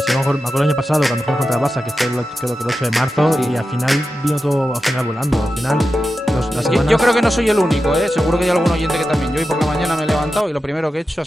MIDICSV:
0, 0, Header, 1, 6, 480
1, 0, Start_track
1, 0, Tempo, 476190
1, 1529, Time_signature, 4, 2, 24, 8
1, 10492, End_track
2, 0, Start_track
2, 0, Title_t, "Analog synth pad"
2, 0, Program_c, 0, 89
2, 0, Note_on_c, 0, 88, 81
2, 5355, Note_off_c, 0, 88, 0
2, 5367, Note_on_c, 0, 88, 83
2, 10492, Note_off_c, 0, 88, 0
2, 10492, End_track
3, 0, Start_track
3, 0, Title_t, "Soft synth lead"
3, 0, Program_c, 1, 80
3, 89, Note_on_c, 1, 73, 88
3, 286, Note_off_c, 1, 73, 0
3, 567, Note_on_c, 1, 73, 90
3, 1246, Note_off_c, 1, 73, 0
3, 1423, Note_on_c, 1, 76, 92
3, 1904, Note_off_c, 1, 76, 0
3, 5983, Note_on_c, 1, 69, 88
3, 6051, Note_off_c, 1, 69, 0
3, 6088, Note_on_c, 1, 69, 75
3, 6176, Note_off_c, 1, 69, 0
3, 6224, Note_on_c, 1, 73, 90
3, 6568, Note_off_c, 1, 73, 0
3, 6704, Note_on_c, 1, 71, 90
3, 6888, Note_off_c, 1, 71, 0
3, 7288, Note_on_c, 1, 73, 98
3, 7877, Note_off_c, 1, 73, 0
3, 7903, Note_on_c, 1, 71, 91
3, 8088, Note_off_c, 1, 71, 0
3, 8142, Note_on_c, 1, 71, 82
3, 8210, Note_off_c, 1, 71, 0
3, 8245, Note_on_c, 1, 71, 75
3, 8334, Note_off_c, 1, 71, 0
3, 10492, End_track
4, 0, Start_track
4, 0, Title_t, "Grand piano"
4, 0, Program_c, 2, 0
4, 0, Note_on_c, 2, 57, 67
4, 0, Note_on_c, 2, 64, 60
4, 0, Note_on_c, 2, 69, 63
4, 0, Note_on_c, 2, 73, 61
4, 0, Note_on_c, 2, 79, 73
4, 1264, Note_off_c, 2, 57, 0
4, 1264, Note_off_c, 2, 64, 0
4, 1264, Note_off_c, 2, 69, 0
4, 1264, Note_off_c, 2, 79, 0
4, 1265, Note_off_c, 2, 73, 0
4, 1288, Note_on_c, 2, 50, 69
4, 1288, Note_on_c, 2, 69, 62
4, 1289, Note_on_c, 2, 62, 64
4, 1289, Note_on_c, 2, 73, 62
4, 1289, Note_on_c, 2, 78, 77
4, 3184, Note_off_c, 2, 50, 0
4, 3184, Note_off_c, 2, 62, 0
4, 3184, Note_off_c, 2, 69, 0
4, 3184, Note_off_c, 2, 73, 0
4, 3184, Note_off_c, 2, 78, 0
4, 3208, Note_on_c, 2, 55, 68
4, 3208, Note_on_c, 2, 62, 65
4, 3208, Note_on_c, 2, 67, 65
4, 3208, Note_on_c, 2, 71, 63
4, 3208, Note_on_c, 2, 78, 78
4, 5343, Note_off_c, 2, 71, 0
4, 5343, Note_off_c, 2, 78, 0
4, 5344, Note_off_c, 2, 55, 0
4, 5344, Note_off_c, 2, 62, 0
4, 5344, Note_off_c, 2, 67, 0
4, 5368, Note_on_c, 2, 57, 78
4, 5368, Note_on_c, 2, 64, 73
4, 5368, Note_on_c, 2, 69, 74
4, 5368, Note_on_c, 2, 73, 76
4, 5368, Note_on_c, 2, 79, 86
4, 5489, Note_off_c, 2, 57, 0
4, 5489, Note_off_c, 2, 64, 0
4, 5489, Note_off_c, 2, 69, 0
4, 5489, Note_off_c, 2, 79, 0
4, 5490, Note_off_c, 2, 73, 0
4, 5744, Note_on_c, 2, 57, 68
4, 5744, Note_on_c, 2, 64, 58
4, 5744, Note_on_c, 2, 69, 61
4, 5744, Note_on_c, 2, 73, 61
4, 5744, Note_on_c, 2, 81, 70
4, 5906, Note_off_c, 2, 57, 0
4, 5906, Note_off_c, 2, 64, 0
4, 5906, Note_off_c, 2, 69, 0
4, 5906, Note_off_c, 2, 73, 0
4, 5906, Note_off_c, 2, 81, 0
4, 5985, Note_on_c, 2, 57, 75
4, 5985, Note_on_c, 2, 64, 73
4, 5985, Note_on_c, 2, 69, 72
4, 5985, Note_on_c, 2, 73, 71
4, 5985, Note_on_c, 2, 79, 86
4, 6077, Note_off_c, 2, 57, 0
4, 6077, Note_off_c, 2, 64, 0
4, 6077, Note_off_c, 2, 69, 0
4, 6077, Note_off_c, 2, 73, 0
4, 6077, Note_off_c, 2, 79, 0
4, 6328, Note_on_c, 2, 73, 78
4, 6329, Note_on_c, 2, 57, 89
4, 6329, Note_on_c, 2, 64, 79
4, 6329, Note_on_c, 2, 69, 78
4, 6329, Note_on_c, 2, 78, 95
4, 6509, Note_off_c, 2, 57, 0
4, 6509, Note_off_c, 2, 64, 0
4, 6509, Note_off_c, 2, 69, 0
4, 6509, Note_off_c, 2, 73, 0
4, 6509, Note_off_c, 2, 78, 0
4, 6705, Note_on_c, 2, 57, 69
4, 6705, Note_on_c, 2, 64, 66
4, 6705, Note_on_c, 2, 69, 61
4, 6705, Note_on_c, 2, 73, 61
4, 6705, Note_on_c, 2, 79, 76
4, 7024, Note_off_c, 2, 57, 0
4, 7024, Note_off_c, 2, 64, 0
4, 7024, Note_off_c, 2, 69, 0
4, 7024, Note_off_c, 2, 73, 0
4, 7024, Note_off_c, 2, 79, 0
4, 7048, Note_on_c, 2, 57, 85
4, 7048, Note_on_c, 2, 64, 77
4, 7048, Note_on_c, 2, 69, 76
4, 7048, Note_on_c, 2, 73, 76
4, 7048, Note_on_c, 2, 79, 96
4, 7228, Note_off_c, 2, 57, 0
4, 7228, Note_off_c, 2, 64, 0
4, 7228, Note_off_c, 2, 69, 0
4, 7228, Note_off_c, 2, 73, 0
4, 7228, Note_off_c, 2, 79, 0
4, 7288, Note_on_c, 2, 57, 85
4, 7288, Note_on_c, 2, 64, 74
4, 7288, Note_on_c, 2, 69, 75
4, 7289, Note_on_c, 2, 73, 73
4, 7289, Note_on_c, 2, 79, 92
4, 7410, Note_off_c, 2, 57, 0
4, 7410, Note_off_c, 2, 64, 0
4, 7410, Note_off_c, 2, 69, 0
4, 7410, Note_off_c, 2, 73, 0
4, 7410, Note_off_c, 2, 79, 0
4, 7664, Note_on_c, 2, 69, 62
4, 7664, Note_on_c, 2, 73, 63
4, 7664, Note_on_c, 2, 81, 73
4, 7665, Note_on_c, 2, 57, 69
4, 7665, Note_on_c, 2, 64, 61
4, 7826, Note_off_c, 2, 57, 0
4, 7826, Note_off_c, 2, 64, 0
4, 7826, Note_off_c, 2, 69, 0
4, 7826, Note_off_c, 2, 73, 0
4, 7826, Note_off_c, 2, 81, 0
4, 7905, Note_on_c, 2, 57, 81
4, 7905, Note_on_c, 2, 64, 76
4, 7905, Note_on_c, 2, 69, 72
4, 7905, Note_on_c, 2, 73, 72
4, 7905, Note_on_c, 2, 79, 88
4, 7997, Note_off_c, 2, 57, 0
4, 7997, Note_off_c, 2, 64, 0
4, 7997, Note_off_c, 2, 69, 0
4, 7997, Note_off_c, 2, 73, 0
4, 7997, Note_off_c, 2, 79, 0
4, 8248, Note_on_c, 2, 57, 88
4, 8248, Note_on_c, 2, 69, 82
4, 8248, Note_on_c, 2, 73, 83
4, 8248, Note_on_c, 2, 78, 96
4, 8249, Note_on_c, 2, 64, 81
4, 8428, Note_off_c, 2, 57, 0
4, 8429, Note_off_c, 2, 64, 0
4, 8429, Note_off_c, 2, 69, 0
4, 8429, Note_off_c, 2, 73, 0
4, 8429, Note_off_c, 2, 78, 0
4, 8624, Note_on_c, 2, 57, 73
4, 8624, Note_on_c, 2, 64, 64
4, 8624, Note_on_c, 2, 69, 68
4, 8624, Note_on_c, 2, 73, 68
4, 8624, Note_on_c, 2, 79, 78
4, 8943, Note_off_c, 2, 57, 0
4, 8943, Note_off_c, 2, 73, 0
4, 8943, Note_off_c, 2, 79, 0
4, 8944, Note_off_c, 2, 64, 0
4, 8944, Note_off_c, 2, 69, 0
4, 8968, Note_on_c, 2, 50, 87
4, 8968, Note_on_c, 2, 62, 77
4, 8968, Note_on_c, 2, 69, 79
4, 8968, Note_on_c, 2, 73, 81
4, 8968, Note_on_c, 2, 78, 93
4, 9148, Note_off_c, 2, 50, 0
4, 9148, Note_off_c, 2, 62, 0
4, 9148, Note_off_c, 2, 69, 0
4, 9148, Note_off_c, 2, 73, 0
4, 9148, Note_off_c, 2, 78, 0
4, 9208, Note_on_c, 2, 50, 85
4, 9208, Note_on_c, 2, 69, 77
4, 9208, Note_on_c, 2, 78, 92
4, 9209, Note_on_c, 2, 62, 78
4, 9209, Note_on_c, 2, 73, 75
4, 9330, Note_off_c, 2, 50, 0
4, 9330, Note_off_c, 2, 62, 0
4, 9330, Note_off_c, 2, 69, 0
4, 9330, Note_off_c, 2, 73, 0
4, 9330, Note_off_c, 2, 78, 0
4, 9584, Note_on_c, 2, 81, 77
4, 9585, Note_on_c, 2, 50, 68
4, 9585, Note_on_c, 2, 62, 61
4, 9585, Note_on_c, 2, 69, 62
4, 9585, Note_on_c, 2, 73, 63
4, 9746, Note_off_c, 2, 50, 0
4, 9746, Note_off_c, 2, 62, 0
4, 9746, Note_off_c, 2, 69, 0
4, 9746, Note_off_c, 2, 73, 0
4, 9746, Note_off_c, 2, 81, 0
4, 9824, Note_on_c, 2, 73, 78
4, 9825, Note_on_c, 2, 50, 82
4, 9825, Note_on_c, 2, 62, 76
4, 9825, Note_on_c, 2, 69, 73
4, 9825, Note_on_c, 2, 78, 88
4, 9917, Note_off_c, 2, 50, 0
4, 9917, Note_off_c, 2, 62, 0
4, 9917, Note_off_c, 2, 69, 0
4, 9917, Note_off_c, 2, 73, 0
4, 9917, Note_off_c, 2, 78, 0
4, 10168, Note_on_c, 2, 50, 90
4, 10168, Note_on_c, 2, 62, 83
4, 10168, Note_on_c, 2, 69, 85
4, 10168, Note_on_c, 2, 73, 83
4, 10168, Note_on_c, 2, 76, 98
4, 10348, Note_off_c, 2, 50, 0
4, 10348, Note_off_c, 2, 62, 0
4, 10348, Note_off_c, 2, 69, 0
4, 10348, Note_off_c, 2, 73, 0
4, 10348, Note_off_c, 2, 76, 0
4, 10492, End_track
5, 0, Start_track
5, 0, Title_t, "Analog synth bass"
5, 0, Program_c, 3, 38
5, 5368, Note_on_c, 3, 33, 98
5, 5910, Note_off_c, 3, 33, 0
5, 5985, Note_on_c, 3, 33, 84
5, 6053, Note_off_c, 3, 33, 0
5, 6327, Note_on_c, 3, 31, 72
5, 6497, Note_off_c, 3, 31, 0
5, 6569, Note_on_c, 3, 33, 80
5, 6871, Note_off_c, 3, 33, 0
5, 6944, Note_on_c, 3, 31, 81
5, 7091, Note_off_c, 3, 31, 0
5, 7184, Note_on_c, 3, 33, 95
5, 7712, Note_off_c, 3, 33, 0
5, 7904, Note_on_c, 3, 33, 80
5, 7973, Note_off_c, 3, 33, 0
5, 8384, Note_on_c, 3, 45, 97
5, 8625, Note_on_c, 3, 28, 101
5, 8640, Note_off_c, 3, 45, 0
5, 8912, Note_off_c, 3, 28, 0
5, 9106, Note_on_c, 3, 38, 86
5, 9174, Note_off_c, 3, 38, 0
5, 9207, Note_on_c, 3, 38, 96
5, 9750, Note_off_c, 3, 38, 0
5, 9825, Note_on_c, 3, 38, 85
5, 9893, Note_off_c, 3, 38, 0
5, 10168, Note_on_c, 3, 33, 73
5, 10337, Note_off_c, 3, 33, 0
5, 10409, Note_on_c, 3, 38, 82
5, 10492, Note_off_c, 3, 38, 0
5, 10492, End_track
6, 0, Start_track
6, 0, Title_t, "Drums"
6, 87, Note_on_c, 9, 39, 100
6, 90, Note_on_c, 9, 82, 53
6, 188, Note_off_c, 9, 39, 0
6, 191, Note_off_c, 9, 82, 0
6, 226, Note_on_c, 9, 82, 32
6, 327, Note_off_c, 9, 82, 0
6, 467, Note_on_c, 9, 82, 63
6, 567, Note_off_c, 9, 82, 0
6, 570, Note_on_c, 9, 82, 53
6, 671, Note_off_c, 9, 82, 0
6, 706, Note_on_c, 9, 82, 30
6, 807, Note_off_c, 9, 82, 0
6, 946, Note_on_c, 9, 82, 66
6, 1047, Note_off_c, 9, 82, 0
6, 1047, Note_on_c, 9, 39, 102
6, 1050, Note_on_c, 9, 82, 51
6, 1148, Note_off_c, 9, 39, 0
6, 1151, Note_off_c, 9, 82, 0
6, 1186, Note_on_c, 9, 82, 31
6, 1287, Note_off_c, 9, 82, 0
6, 1426, Note_on_c, 9, 82, 62
6, 1527, Note_off_c, 9, 82, 0
6, 1529, Note_on_c, 9, 82, 54
6, 1630, Note_off_c, 9, 82, 0
6, 1665, Note_on_c, 9, 82, 31
6, 1766, Note_off_c, 9, 82, 0
6, 1905, Note_on_c, 9, 82, 64
6, 2006, Note_off_c, 9, 82, 0
6, 2006, Note_on_c, 9, 39, 104
6, 2009, Note_on_c, 9, 82, 53
6, 2107, Note_off_c, 9, 39, 0
6, 2110, Note_off_c, 9, 82, 0
6, 2146, Note_on_c, 9, 82, 30
6, 2246, Note_off_c, 9, 82, 0
6, 2385, Note_on_c, 9, 82, 63
6, 2486, Note_off_c, 9, 82, 0
6, 2489, Note_on_c, 9, 82, 53
6, 2590, Note_off_c, 9, 82, 0
6, 2626, Note_on_c, 9, 82, 32
6, 2726, Note_off_c, 9, 82, 0
6, 2727, Note_on_c, 9, 39, 52
6, 2828, Note_off_c, 9, 39, 0
6, 2865, Note_on_c, 9, 82, 67
6, 2966, Note_off_c, 9, 82, 0
6, 2967, Note_on_c, 9, 39, 105
6, 2970, Note_on_c, 9, 82, 53
6, 3068, Note_off_c, 9, 39, 0
6, 3070, Note_off_c, 9, 82, 0
6, 3106, Note_on_c, 9, 82, 32
6, 3207, Note_off_c, 9, 82, 0
6, 3346, Note_on_c, 9, 82, 63
6, 3447, Note_off_c, 9, 82, 0
6, 3450, Note_on_c, 9, 82, 52
6, 3550, Note_off_c, 9, 82, 0
6, 3586, Note_on_c, 9, 82, 31
6, 3687, Note_off_c, 9, 82, 0
6, 3826, Note_on_c, 9, 82, 64
6, 3927, Note_off_c, 9, 82, 0
6, 3927, Note_on_c, 9, 39, 111
6, 3930, Note_on_c, 9, 82, 54
6, 4028, Note_off_c, 9, 39, 0
6, 4030, Note_off_c, 9, 82, 0
6, 4066, Note_on_c, 9, 82, 31
6, 4167, Note_off_c, 9, 82, 0
6, 4306, Note_on_c, 9, 82, 63
6, 4407, Note_off_c, 9, 82, 0
6, 4410, Note_on_c, 9, 82, 55
6, 4511, Note_off_c, 9, 82, 0
6, 4547, Note_on_c, 9, 82, 32
6, 4648, Note_off_c, 9, 82, 0
6, 4786, Note_on_c, 9, 82, 66
6, 4887, Note_off_c, 9, 82, 0
6, 4887, Note_on_c, 9, 39, 109
6, 4890, Note_on_c, 9, 82, 53
6, 4988, Note_off_c, 9, 39, 0
6, 4991, Note_off_c, 9, 82, 0
6, 5026, Note_on_c, 9, 82, 32
6, 5127, Note_off_c, 9, 82, 0
6, 5266, Note_on_c, 9, 82, 62
6, 5367, Note_off_c, 9, 82, 0
6, 5368, Note_on_c, 9, 36, 110
6, 5369, Note_on_c, 9, 38, 47
6, 5369, Note_on_c, 9, 42, 51
6, 5468, Note_off_c, 9, 36, 0
6, 5470, Note_off_c, 9, 38, 0
6, 5470, Note_off_c, 9, 42, 0
6, 5505, Note_on_c, 9, 42, 25
6, 5605, Note_off_c, 9, 42, 0
6, 5609, Note_on_c, 9, 46, 97
6, 5709, Note_off_c, 9, 46, 0
6, 5744, Note_on_c, 9, 42, 50
6, 5845, Note_off_c, 9, 42, 0
6, 5848, Note_on_c, 9, 36, 108
6, 5848, Note_on_c, 9, 38, 46
6, 5848, Note_on_c, 9, 42, 53
6, 5948, Note_off_c, 9, 36, 0
6, 5949, Note_off_c, 9, 38, 0
6, 5949, Note_off_c, 9, 42, 0
6, 5984, Note_on_c, 9, 42, 26
6, 6085, Note_off_c, 9, 42, 0
6, 6088, Note_on_c, 9, 46, 97
6, 6189, Note_off_c, 9, 46, 0
6, 6224, Note_on_c, 9, 42, 51
6, 6325, Note_off_c, 9, 42, 0
6, 6327, Note_on_c, 9, 36, 111
6, 6327, Note_on_c, 9, 38, 48
6, 6327, Note_on_c, 9, 42, 51
6, 6428, Note_off_c, 9, 36, 0
6, 6428, Note_off_c, 9, 38, 0
6, 6428, Note_off_c, 9, 42, 0
6, 6464, Note_on_c, 9, 42, 25
6, 6564, Note_off_c, 9, 42, 0
6, 6568, Note_on_c, 9, 46, 94
6, 6669, Note_off_c, 9, 46, 0
6, 6704, Note_on_c, 9, 42, 52
6, 6804, Note_off_c, 9, 42, 0
6, 6807, Note_on_c, 9, 36, 113
6, 6808, Note_on_c, 9, 38, 47
6, 6808, Note_on_c, 9, 42, 50
6, 6908, Note_off_c, 9, 36, 0
6, 6908, Note_off_c, 9, 38, 0
6, 6908, Note_off_c, 9, 42, 0
6, 6944, Note_on_c, 9, 42, 26
6, 7045, Note_off_c, 9, 42, 0
6, 7048, Note_on_c, 9, 46, 97
6, 7148, Note_off_c, 9, 46, 0
6, 7183, Note_on_c, 9, 42, 52
6, 7284, Note_off_c, 9, 42, 0
6, 7287, Note_on_c, 9, 36, 118
6, 7288, Note_on_c, 9, 38, 50
6, 7288, Note_on_c, 9, 42, 50
6, 7388, Note_off_c, 9, 36, 0
6, 7389, Note_off_c, 9, 38, 0
6, 7389, Note_off_c, 9, 42, 0
6, 7424, Note_on_c, 9, 42, 24
6, 7525, Note_off_c, 9, 42, 0
6, 7528, Note_on_c, 9, 46, 102
6, 7629, Note_off_c, 9, 46, 0
6, 7664, Note_on_c, 9, 42, 50
6, 7765, Note_off_c, 9, 42, 0
6, 7767, Note_on_c, 9, 36, 114
6, 7768, Note_on_c, 9, 38, 53
6, 7768, Note_on_c, 9, 42, 51
6, 7868, Note_off_c, 9, 36, 0
6, 7869, Note_off_c, 9, 38, 0
6, 7869, Note_off_c, 9, 42, 0
6, 7903, Note_on_c, 9, 42, 25
6, 8004, Note_off_c, 9, 42, 0
6, 8008, Note_on_c, 9, 46, 105
6, 8108, Note_off_c, 9, 46, 0
6, 8144, Note_on_c, 9, 42, 51
6, 8244, Note_off_c, 9, 42, 0
6, 8247, Note_on_c, 9, 36, 115
6, 8247, Note_on_c, 9, 38, 53
6, 8247, Note_on_c, 9, 42, 50
6, 8348, Note_off_c, 9, 36, 0
6, 8348, Note_off_c, 9, 38, 0
6, 8348, Note_off_c, 9, 42, 0
6, 8384, Note_on_c, 9, 42, 25
6, 8485, Note_off_c, 9, 42, 0
6, 8488, Note_on_c, 9, 46, 99
6, 8589, Note_off_c, 9, 46, 0
6, 8625, Note_on_c, 9, 42, 52
6, 8725, Note_off_c, 9, 42, 0
6, 8727, Note_on_c, 9, 36, 115
6, 8728, Note_on_c, 9, 38, 55
6, 8728, Note_on_c, 9, 42, 50
6, 8828, Note_off_c, 9, 36, 0
6, 8829, Note_off_c, 9, 38, 0
6, 8829, Note_off_c, 9, 42, 0
6, 8865, Note_on_c, 9, 42, 25
6, 8965, Note_off_c, 9, 42, 0
6, 8968, Note_on_c, 9, 46, 105
6, 9069, Note_off_c, 9, 46, 0
6, 9104, Note_on_c, 9, 42, 51
6, 9205, Note_off_c, 9, 42, 0
6, 9207, Note_on_c, 9, 36, 121
6, 9208, Note_on_c, 9, 38, 56
6, 9208, Note_on_c, 9, 42, 50
6, 9308, Note_off_c, 9, 36, 0
6, 9309, Note_off_c, 9, 38, 0
6, 9309, Note_off_c, 9, 42, 0
6, 9345, Note_on_c, 9, 42, 24
6, 9445, Note_off_c, 9, 42, 0
6, 9448, Note_on_c, 9, 46, 105
6, 9549, Note_off_c, 9, 46, 0
6, 9585, Note_on_c, 9, 42, 48
6, 9685, Note_off_c, 9, 42, 0
6, 9687, Note_on_c, 9, 36, 117
6, 9689, Note_on_c, 9, 38, 60
6, 9689, Note_on_c, 9, 42, 47
6, 9788, Note_off_c, 9, 36, 0
6, 9789, Note_off_c, 9, 38, 0
6, 9789, Note_off_c, 9, 42, 0
6, 9824, Note_on_c, 9, 42, 24
6, 9925, Note_off_c, 9, 42, 0
6, 9928, Note_on_c, 9, 46, 107
6, 10029, Note_off_c, 9, 46, 0
6, 10064, Note_on_c, 9, 42, 48
6, 10165, Note_off_c, 9, 42, 0
6, 10168, Note_on_c, 9, 36, 117
6, 10168, Note_on_c, 9, 38, 62
6, 10168, Note_on_c, 9, 42, 50
6, 10268, Note_off_c, 9, 36, 0
6, 10269, Note_off_c, 9, 38, 0
6, 10269, Note_off_c, 9, 42, 0
6, 10304, Note_on_c, 9, 42, 24
6, 10405, Note_off_c, 9, 42, 0
6, 10408, Note_on_c, 9, 46, 103
6, 10492, Note_off_c, 9, 46, 0
6, 10492, End_track
0, 0, End_of_file